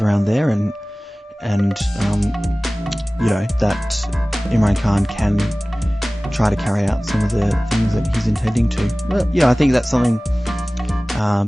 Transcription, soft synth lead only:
Already playing: E5
0.11 D5
1.38 F5
1.80 G5
2.23 F5
2.65 E5
3.50 D5
3.71 E5
3.92 D5
4.34 E5
4.77 D5
4.88 D5
5.19 E5
5.31 D5
5.61 E5
6.04 D5
6.88 E5
7.00 D5
7.31 E5
7.42 F5
7.73 E5
8.57 D5
9.41 F5
9.84 E5
10.05 D5

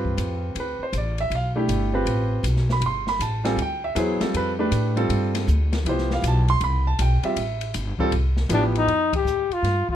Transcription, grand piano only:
Already playing: C4 F4 G4 B4
0.60 B4
0.83 C5
0.97 D5
1.21 E5
1.35 F5
1.56 A3 D4 E4 G4
1.94 C4 F4 G4 B4
2.72 B5
2.86 C6
3.09 B5
3.22 A5
3.44 G3 C4 F4 A4 G#5
3.62 G5
3.84 E5
3.95 F#3 B3 E4 G#4 C5
4.20 G3 C4 F4 A4
4.37 B4
4.59 A3 D4 G4 B4
4.96 G3 C4 F4 A4
5.86 F3 B3 E4 G4 C5
6.13 F5
6.27 A5
6.50 C6
6.64 B5
6.87 A5
7.02 G5
7.23 G3 C4 F4 G4 E5
7.99 G3 C4 F4 A4
8.49 F3 B3 E4 G4

